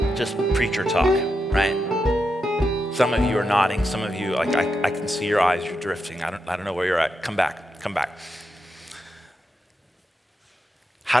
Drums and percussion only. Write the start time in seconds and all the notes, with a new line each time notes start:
0.02 kick
0.51 kick
1.01 kick
1.52 kick
2.05 kick
2.60 kick
3.17 kick
3.78 kick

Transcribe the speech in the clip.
just preacher talk, right? Some of you are nodding. Some of you, like, I, I can see your eyes, you're drifting. I don't, I don't know where you're at. Come back, come back. How